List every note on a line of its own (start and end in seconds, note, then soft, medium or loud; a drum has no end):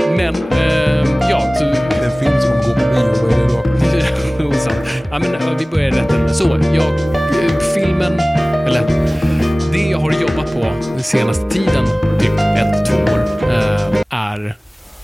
0.00 0.47 A#3 medium
0.00 0.47 F4 medium
0.00 0.47 G#4 medium
0.00 0.48 C5 medium
0.00 0.13 D5 loud
0.00 0.48 D5 loud
0.00 shaker soft
0.17 kick loud
0.34 high bongo loud
0.34 shaker medium
0.50 0.79 C2 loud
0.50 0.70 C3 medium
0.50 0.71 C4 medium
0.50 0.71 D#4 medium
0.50 0.71 A#4 medium
0.50 1.23 C5 loud
0.50 0.72 D5 loud
0.50 kick loud
0.50 closed hi-hat medium
0.50 shaker medium
0.69 closed hi-hat medium
0.69 shaker medium
0.86 1.74 C2 loud
0.86 high bongo medium
1.03 1.69 C3 medium
1.03 1.69 C4 medium
1.03 1.69 D#4 medium
1.03 1.70 A#4 medium
1.03 1.70 D5 medium
1.03 closed hi-hat medium
1.03 shaker medium
1.21 1.57 F5 loud
1.21 closed hi-hat medium
1.21 shaker medium
1.38 closed hi-hat medium
1.38 high bongo medium
1.38 shaker medium
1.56 1.89 D#5 loud
1.72 2.20 A#1 loud
1.72 2.21 C3 medium
1.72 2.21 C4 medium
1.72 2.22 D#4 medium
1.72 2.22 A#4 medium
1.72 2.22 D#5 medium
1.72 shaker medium
1.91 2.27 D#5 loud
1.91 finger snap medium
1.91 kick loud
1.91 closed hi-hat medium
1.91 high bongo medium
1.91 shaker medium
2.08 closed hi-hat medium
2.08 shaker soft
2.24 3.25 C2 medium
2.24 2.56 C3 medium
2.24 2.56 C4 medium
2.24 2.57 D#4 medium
2.24 2.57 A#4 medium
2.24 2.98 D5 loud
2.24 2.57 D5 medium
2.24 kick medium
2.44 high bongo medium
2.44 shaker medium
2.61 closed hi-hat medium
2.61 shaker medium
2.77 3.25 C3 medium
2.77 3.26 C4 medium
2.77 3.26 D#4 medium
2.77 3.27 A#4 medium
2.77 3.27 D5 loud
2.77 closed hi-hat medium
2.77 shaker soft
2.96 3.31 C5 medium
3.13 high bongo medium
3.13 shaker medium
3.29 3.58 C2 loud
3.29 3.49 C3 medium
3.29 3.49 C4 medium
3.29 3.50 D#4 medium
3.29 3.50 A#4 medium
3.29 5.72 C5 medium
3.29 3.51 D5 loud
3.29 kick loud
3.29 closed hi-hat medium
3.29 shaker medium
3.48 closed hi-hat medium
3.48 shaker medium
3.65 4.53 C2 loud
3.65 high bongo medium
3.81 4.47 C3 medium
3.81 4.48 C4 medium
3.81 4.48 D#4 medium
3.81 4.48 A#4 medium
3.81 4.49 D5 medium
3.81 closed hi-hat soft
3.81 shaker medium
4.00 closed hi-hat medium
4.00 shaker medium
4.18 closed hi-hat medium
4.18 high bongo medium
4.18 shaker medium
4.51 5.40 A#1 loud
4.51 5.00 C3 medium
4.51 5.00 C4 medium
4.51 5.00 D#4 medium
4.51 5.01 A#4 medium
4.51 5.01 D5 medium
4.51 closed hi-hat soft
4.51 shaker medium
4.70 finger snap medium
4.70 kick loud
4.70 closed hi-hat medium
4.70 high bongo medium
4.70 shaker medium
4.88 closed hi-hat medium
4.88 shaker soft
5.05 kick medium
5.21 5.35 C3 medium
5.21 5.35 C4 medium
5.21 5.36 D#4 medium
5.21 5.36 A#4 medium
5.21 5.36 D5 medium
5.21 closed hi-hat soft
5.21 high bongo medium
5.21 shaker medium
5.39 5.54 G1 loud
5.39 5.59 C3 medium
5.39 5.59 C4 medium
5.39 5.59 D#4 medium
5.39 5.60 A#4 medium
5.39 5.60 D#5 medium
5.39 closed hi-hat medium
5.39 shaker medium
5.58 closed hi-hat medium
5.58 shaker medium
5.75 5.89 G1 medium
5.75 kick medium
5.91 6.06 C2 medium
5.91 6.05 C3 medium
5.91 6.05 C4 medium
5.91 6.05 D#4 medium
5.91 6.06 A#4 medium
5.91 6.06 D5 medium
5.91 closed hi-hat medium
5.91 high bongo medium
5.91 shaker medium
6.09 6.37 D#2 loud
6.09 6.29 D#3 medium
6.09 6.29 A#3 medium
6.09 6.29 F4 medium
6.09 6.29 G4 medium
6.09 6.81 A#4 medium
6.09 6.30 D5 loud
6.09 kick loud
6.09 closed hi-hat medium
6.09 shaker medium
6.27 closed hi-hat medium
6.27 shaker medium
6.44 7.32 D#2 loud
6.44 high bongo loud
6.61 7.27 D#3 medium
6.61 7.28 A#3 medium
6.61 7.28 F4 medium
6.61 7.28 G4 medium
6.61 7.28 D5 medium
6.61 closed hi-hat medium
6.61 shaker medium
6.80 7.15 C5 medium
6.80 closed hi-hat medium
6.80 shaker medium
6.96 closed hi-hat medium
6.96 high bongo medium
6.96 shaker medium
7.14 8.22 D5 loud
7.31 7.78 A#1 medium
7.31 7.80 D#3 medium
7.31 7.80 A#3 medium
7.31 7.80 F4 medium
7.31 7.81 G4 medium
7.31 7.81 D5 medium
7.31 shaker medium
7.48 finger snap medium
7.48 kick loud
7.48 closed hi-hat medium
7.48 high bongo medium
7.48 shaker medium
7.67 closed hi-hat medium
7.67 shaker soft
7.83 8.83 D#2 medium
7.83 8.14 D#3 medium
7.83 8.15 A#3 medium
7.83 8.15 F4 medium
7.83 8.15 G4 medium
7.83 8.16 D5 loud
7.83 kick medium
8.01 high bongo medium
8.01 shaker medium
8.19 8.51 F5 loud
8.19 closed hi-hat medium
8.19 shaker medium
8.35 8.84 D#3 loud
8.35 8.84 A#3 medium
8.35 8.85 F4 medium
8.35 8.85 G4 medium
8.35 8.85 D#5 loud
8.35 closed hi-hat medium
8.35 shaker medium
8.53 11.29 D#5 loud
8.71 high bongo medium
8.71 shaker medium
8.87 9.16 D#2 medium
8.87 9.07 D#3 medium
8.87 9.08 A#3 medium
8.87 9.08 F4 medium
8.87 9.08 G4 medium
8.87 9.09 D5 medium
8.87 kick loud
8.87 closed hi-hat medium
8.87 shaker medium
9.06 closed hi-hat medium
9.06 shaker soft
9.22 10.10 D#2 loud
9.22 high bongo medium
9.40 10.06 D#3 medium
9.40 10.06 A#3 medium
9.40 10.07 F4 medium
9.40 10.07 G4 medium
9.40 10.07 D#5 loud
9.40 closed hi-hat medium
9.40 shaker medium
9.60 closed hi-hat medium
9.60 shaker medium
9.75 closed hi-hat medium
9.75 high bongo medium
9.75 shaker medium
10.09 10.57 A#1 loud
10.09 10.58 D#3 medium
10.09 10.59 A#3 medium
10.09 10.59 F4 medium
10.09 10.59 G4 medium
10.09 10.60 D#5 medium
10.09 shaker medium
10.28 finger snap medium
10.28 kick loud
10.28 closed hi-hat medium
10.28 high bongo loud
10.28 shaker medium
10.46 closed hi-hat medium
10.46 shaker medium
10.62 10.93 D#3 medium
10.62 10.94 A#3 medium
10.62 10.94 F4 medium
10.62 10.94 G4 medium
10.62 10.95 D#5 loud
10.62 kick medium
10.81 high bongo medium
10.81 shaker medium
10.98 closed hi-hat medium
10.98 shaker medium
11.13 11.62 G#3 medium
11.13 11.63 D#4 medium
11.13 11.63 G4 medium
11.13 11.64 A#4 medium
11.13 11.64 C5 loud
11.13 closed hi-hat medium
11.13 shaker medium
11.33 kick loud
11.51 high bongo loud
11.51 shaker medium
11.67 11.95 G#1 loud
11.67 11.87 G#3 medium
11.67 11.87 D#4 medium
11.67 11.87 G4 medium
11.67 11.88 A#4 medium
11.67 12.39 C5 medium
11.67 11.88 C5 medium
11.67 kick loud
11.67 closed hi-hat medium
11.67 shaker medium
11.85 closed hi-hat medium
11.85 shaker medium
12.02 12.90 G#1 loud
12.02 high bongo medium
12.19 12.85 G#3 medium
12.19 12.86 D#4 medium
12.19 12.86 G4 medium
12.19 12.86 A#4 medium
12.19 12.86 C5 medium
12.19 closed hi-hat medium
12.19 shaker medium
12.37 12.70 F5 loud
12.37 closed hi-hat medium
12.37 shaker medium
12.55 closed hi-hat medium
12.55 high bongo medium
12.55 shaker medium
12.73 13.06 D#5 medium
12.88 13.36 D#2 medium
12.88 13.37 G#3 medium
12.88 13.38 D#4 medium
12.88 13.38 G4 medium
12.88 13.38 A#4 medium
12.88 13.39 C5 loud
12.88 shaker medium
13.07 13.43 D#5 loud
13.07 finger snap medium
13.07 kick loud
13.07 closed hi-hat medium
13.07 high bongo loud
13.07 shaker medium
13.26 closed hi-hat medium
13.26 shaker soft
13.40 14.03 G#1 medium
13.40 13.72 G#3 medium
13.40 13.73 D#4 medium
13.40 13.73 G4 medium
13.40 13.73 A#4 medium
13.40 14.03 C5 medium
13.40 13.73 C5 loud
13.40 kick medium
13.60 high bongo medium
13.60 shaker medium
13.77 closed hi-hat medium
13.77 shaker medium
13.93 14.03 G#3 loud
13.93 14.03 D#4 medium
13.93 14.03 G4 medium
13.93 14.03 A#4 medium
13.93 14.03 C5 loud
13.93 closed hi-hat medium
13.93 shaker medium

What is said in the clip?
Men, ehm, ja. Så, Det är en film som kommer gå på bio, vad är det då? Osant. Ja, men eh, vi börjar i rätt ände. Så, jag, eh, filmen, eller det jag har jobbat på den senaste tiden, typ ett, två år, eh, är